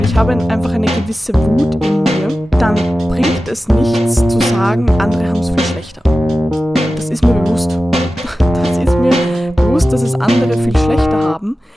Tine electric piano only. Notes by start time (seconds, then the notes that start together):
0.16 F2
1.34 D#2
1.81 D#3
2.53 F2
3.70 A#2
4.17 A#2
4.88 F2
6.05 D#2
6.51 D#3
7.23 F2
8.40 F2
8.87 F3
9.58 F3
9.81 C3
10.27 A#2
10.75 D#3
10.98 D#3